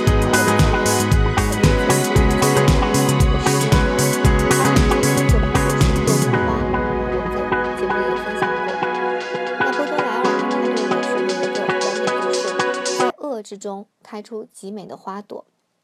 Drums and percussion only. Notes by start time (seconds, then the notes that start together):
0.07 kick, closed hi-hat
0.22 closed hi-hat
0.34 open hi-hat
0.48 cross-stick, closed hi-hat
0.59 kick, snare, closed hi-hat
0.86 open hi-hat
1.00 closed hi-hat
1.12 kick, closed hi-hat
1.38 kick, cross-stick, open hi-hat
1.52 closed hi-hat
1.64 kick, snare, closed hi-hat
1.90 open hi-hat
2.04 closed hi-hat
2.16 kick, closed hi-hat
2.31 closed hi-hat
2.42 open hi-hat
2.57 cross-stick, closed hi-hat
2.68 kick, snare, closed hi-hat
2.94 open hi-hat
3.09 closed hi-hat
3.20 kick, closed hi-hat
3.46 cross-stick, open hi-hat
3.60 snare, closed hi-hat
3.72 kick, snare, closed hi-hat
3.99 open hi-hat
4.13 closed hi-hat
4.25 kick, closed hi-hat
4.39 closed hi-hat
4.51 open hi-hat
4.65 cross-stick, closed hi-hat
4.76 kick, snare, closed hi-hat
4.91 closed hi-hat
5.03 open hi-hat
5.17 closed hi-hat
5.29 kick, closed hi-hat
5.55 kick, cross-stick, open hi-hat
5.70 closed hi-hat
5.81 kick, snare, closed hi-hat
5.96 closed hi-hat, high tom
6.07 open hi-hat, mid tom
6.22 closed hi-hat, mid tom
6.34 closed hi-hat, crash
6.48 closed hi-hat, cabasa
6.60 open hi-hat, cabasa
6.74 closed hi-hat, cabasa
6.86 closed hi-hat, cabasa
7.00 cabasa
7.12 open hi-hat, cabasa
7.26 closed hi-hat, cabasa
7.38 closed hi-hat, cabasa
7.53 cabasa
7.64 open hi-hat, cabasa
7.78 closed hi-hat, cabasa
7.90 closed hi-hat, cabasa
8.05 cabasa
8.16 open hi-hat, cabasa
8.31 closed hi-hat, cabasa
8.42 closed hi-hat, cabasa
8.56 closed hi-hat, cabasa
8.68 open hi-hat, cabasa
8.83 closed hi-hat, cabasa
8.95 closed hi-hat, cabasa
9.09 cabasa
9.20 open hi-hat, cabasa
9.35 closed hi-hat, cabasa
9.47 closed hi-hat, cabasa
9.61 cabasa
9.73 open hi-hat, cabasa
9.87 closed hi-hat, cabasa
9.98 closed hi-hat, cabasa
10.13 cabasa
10.25 open hi-hat, cabasa
10.39 closed hi-hat, cabasa
10.51 closed hi-hat, cabasa
10.65 closed hi-hat, cabasa
10.77 open hi-hat, cabasa
10.91 closed hi-hat, cabasa
11.03 closed hi-hat, cabasa
11.18 cabasa
11.29 open hi-hat, cabasa
11.43 closed hi-hat, cabasa
11.55 closed hi-hat, cabasa
11.70 cabasa
11.81 open hi-hat, cabasa
11.96 closed hi-hat, cabasa
12.07 closed hi-hat, cabasa
12.22 cabasa
12.33 open hi-hat, cabasa
12.48 closed hi-hat, cabasa
12.60 closed hi-hat, cabasa
12.74 closed hi-hat, cabasa
12.86 open hi-hat, cabasa
13.00 closed hi-hat, cabasa